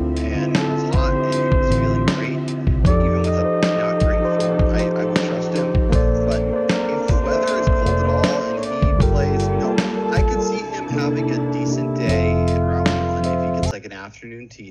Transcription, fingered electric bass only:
Already playing: D2
1.70 A1
2.67 C2
2.85 F2
5.93 A#1
7.86 F1
8.83 D2
9.00 G1
12.09 F1
13.63 F1

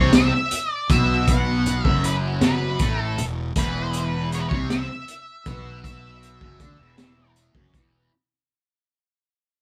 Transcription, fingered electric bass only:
Already playing: C2
0.90 B1
1.85 F#1
2.80 A1
3.19 E1
3.56 E1
4.51 C2
5.46 B1
6.42 F#1
6.60 D2
6.79 E1
7.55 F#1
7.74 E1

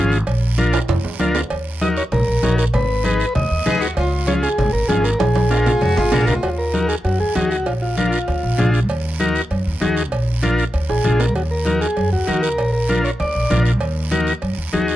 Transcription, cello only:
3.66 G#4
3.81 F#4
3.96 F4
5.50 F4
5.82 F#4
5.97 F4
6.13 F#4
6.28 F4

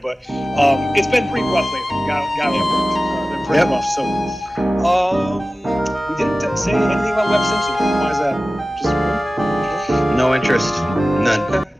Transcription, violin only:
0.29 G5
1.36 C6
1.90 A#5
2.43 C6
2.95 A#5
3.50 G#5
7.24 C6
7.77 G#5

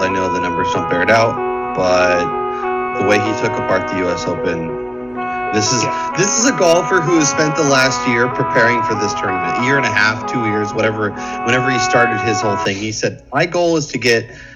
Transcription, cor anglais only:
Already playing: E4
0.10 B4
0.74 G#4
1.05 G#4
1.37 F#4
2.00 G#4
2.63 F#4
3.26 D#4
5.17 F#4
5.66 E4
6.12 C#4
6.43 B3
7.06 C#4
7.69 B3
8.32 E4
8.95 G#4
9.28 F#4
9.59 E4
10.23 G#4
11.18 F#4
12.43 E4

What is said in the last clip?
I know the numbers don't bear it out, but the way he took apart the U.S. Open, this is Yeah. this is a golfer who has spent the last year preparing for this tournament, a year and a half, two years, whatever. Whenever he started his whole thing, he said, "My goal is to get."